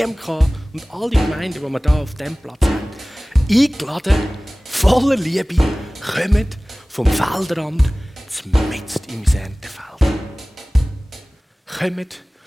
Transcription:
0.05 closed hi-hat medium
0.22 closed hi-hat medium
0.41 kick loud
0.41 closed hi-hat medium
0.78 closed hi-hat medium
1.14 kick loud
1.14 snare loud
1.14 closed hi-hat medium
1.51 closed hi-hat medium
1.87 kick loud
1.87 closed hi-hat medium
2.25 closed hi-hat medium
2.61 kick loud
2.61 snare loud
2.61 closed hi-hat medium
2.99 closed hi-hat medium
3.16 closed hi-hat medium
3.35 kick loud
3.35 closed hi-hat medium
3.73 closed hi-hat medium
4.10 kick loud
4.10 snare loud
4.10 closed hi-hat medium
4.47 closed hi-hat medium
4.65 closed hi-hat medium
4.84 kick loud
4.84 closed hi-hat medium
5.21 closed hi-hat medium
5.58 kick loud
5.58 snare loud
5.58 closed hi-hat medium
5.95 closed hi-hat medium
6.14 closed hi-hat medium
6.32 kick loud
6.32 closed hi-hat medium
6.69 closed hi-hat medium
7.05 kick loud
7.05 snare loud
7.05 closed hi-hat medium
7.42 closed hi-hat medium
7.79 kick loud
7.79 closed hi-hat medium
8.16 closed hi-hat medium
8.54 kick loud
8.54 snare loud
8.54 closed hi-hat medium
8.90 closed hi-hat medium
9.09 closed hi-hat medium
9.27 kick loud
9.27 closed hi-hat medium
9.64 closed hi-hat medium
10.01 kick loud
10.01 snare loud
10.01 closed hi-hat medium
10.38 closed hi-hat medium
10.57 closed hi-hat medium
10.75 kick loud
10.75 closed hi-hat medium
11.12 closed hi-hat medium

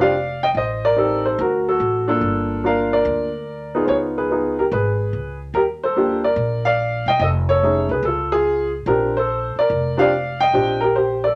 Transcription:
0.00 0.52 F1 medium
0.00 0.13 C4 medium
0.00 0.13 D4 medium
0.00 0.13 F4 medium
0.00 0.14 G4 medium
0.00 0.41 D5 medium
0.00 0.40 F5 medium
0.43 0.49 D#5 medium
0.43 0.48 G5 loud
0.55 1.34 A1 medium
0.55 0.83 C5 medium
0.55 0.85 D#5 medium
0.85 1.23 A#4 medium
0.85 1.27 D5 medium
0.96 1.39 C4 medium
0.96 1.39 D#4 medium
0.96 1.39 G4 medium
0.96 1.25 A4 medium
1.25 1.39 A4 medium
1.25 1.40 C5 medium
1.39 1.77 D2 medium
1.39 1.66 F#4 medium
1.39 1.69 A#4 medium
1.69 2.07 F#4 medium
1.69 2.07 A4 medium
1.80 2.19 A1 medium
2.07 2.60 A#3 medium
2.07 2.61 D4 medium
2.07 2.61 F4 medium
2.07 2.61 A4 medium
2.21 3.01 G1 medium
2.63 3.28 A#3 medium
2.63 3.28 D4 medium
2.63 3.28 F4 medium
2.63 2.92 A#4 medium
2.63 2.91 D5 medium
2.63 2.94 F5 medium
2.93 3.82 A#4 medium
2.93 3.82 D5 medium
3.05 3.84 D2 medium
3.75 4.27 B3 medium
3.75 4.27 D#4 medium
3.75 4.28 F4 medium
3.75 3.88 G#4 medium
3.85 4.67 C#2 medium
3.85 3.96 G#4 medium
3.85 3.89 C5 medium
3.85 3.95 C#5 medium
4.18 4.30 G#4 medium
4.18 4.56 B4 medium
4.30 4.55 B3 medium
4.30 4.56 D#4 medium
4.30 4.56 F4 soft
4.30 4.56 G#4 medium
4.59 4.65 G4 medium
4.59 4.64 A#4 medium
4.72 5.10 G#1 medium
4.72 5.38 G#4 medium
4.72 5.38 B4 medium
5.13 5.52 C#2 medium
5.54 6.33 D#2 medium
5.54 5.63 G4 medium
5.54 5.61 A#4 medium
5.84 6.23 A4 medium
5.84 6.22 C5 medium
5.96 6.21 A#3 medium
5.96 6.22 D4 medium
5.96 6.22 F4 medium
5.96 6.22 G4 medium
6.24 6.64 A#4 medium
6.24 6.65 D5 medium
6.36 7.02 A#1 medium
6.65 7.05 D5 medium
6.65 7.08 F5 loud
7.06 7.19 E1 medium
7.06 7.20 D#5 medium
7.06 7.20 G5 loud
7.19 7.86 F1 medium
7.19 7.28 D#5 medium
7.24 7.30 A4 medium
7.49 7.88 A4 medium
7.49 7.88 C#5 medium
7.63 7.88 A3 soft
7.63 7.88 C#4 medium
7.63 7.88 D#4 soft
7.63 7.88 G#4 medium
7.89 8.02 C2 medium
7.89 8.03 B4 medium
7.93 8.04 G#4 medium
8.03 8.82 C#2 medium
8.03 8.33 A4 medium
8.08 8.32 F4 medium
8.32 8.72 F4 medium
8.32 8.71 G#4 loud
8.86 9.52 A#1 medium
8.86 9.12 C4 medium
8.86 9.13 D4 medium
8.86 9.12 F4 soft
8.86 9.13 G4 medium
8.86 9.16 A#4 medium
9.17 9.56 A4 medium
9.17 9.55 C5 medium
9.56 10.00 D5 medium
9.56 muted upright bass stroke soft
9.61 9.97 A#4 medium
9.70 10.49 F1 medium
9.97 10.10 C4 medium
9.97 10.10 D4 medium
9.97 10.11 F4 medium
9.97 10.11 G4 medium
9.97 10.41 F5 loud
10.01 10.38 D5 medium
10.40 10.80 D#5 medium
10.40 10.83 G5 loud
10.53 11.32 A#1 medium
10.53 10.78 C4 medium
10.53 10.78 D4 medium
10.53 10.79 F4 medium
10.53 10.79 G4 medium
10.81 10.95 G4 medium
10.81 10.95 A#4 medium
10.96 11.22 G4 medium
10.96 11.24 C5 medium
11.24 11.35 A4 medium
11.24 11.35 D5 medium

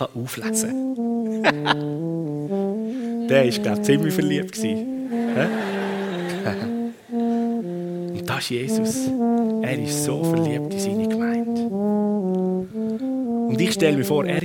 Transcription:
0.43 0.71 A3 medium
0.69 0.95 C4 medium
0.96 1.25 A#3 medium
1.23 1.48 A3 medium
1.47 2.01 D3 medium
1.99 2.27 E3 medium
2.25 2.48 D3 medium
2.48 2.76 G3 loud
2.75 2.93 A3 medium
2.92 3.02 C4 medium
3.00 3.54 A#3 medium
3.53 4.07 G#3 medium
4.06 4.44 F#3 medium
4.56 4.85 A3 medium
4.84 5.08 C4 medium
5.09 5.37 A#3 medium
5.36 5.64 A3 medium
5.62 6.13 G3 medium
6.12 6.39 F3 medium
6.38 6.63 G3 medium
6.62 6.87 A#3 medium
7.12 7.63 A#3 medium
7.61 8.39 F3 medium
8.66 8.90 A3 medium
8.94 9.19 C4 medium
9.18 9.45 A#3 loud
9.44 9.68 A3 medium
9.68 10.21 D3 medium
10.19 10.47 E3 loud
10.46 10.70 D3 medium
10.69 10.96 G3 medium
10.95 11.20 A3 medium
11.18 11.45 A#3 loud
11.45 11.68 A#3 medium
11.70 12.22 G#3 loud
12.21 12.60 F#3 medium
12.73 12.98 A3 medium
13.00 13.27 C4 medium
13.25 13.52 A#3 medium
13.51 13.74 A3 medium
13.75 13.99 G3 medium
14.00 14.26 G3 medium
14.25 14.39 F3 medium

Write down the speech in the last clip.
auflesen kann. Der war, glaube ich, ziemlich verliebt. und das ist Jesus. Er ist so verliebt in seine Gemeinde. Und ich stelle mir vor, er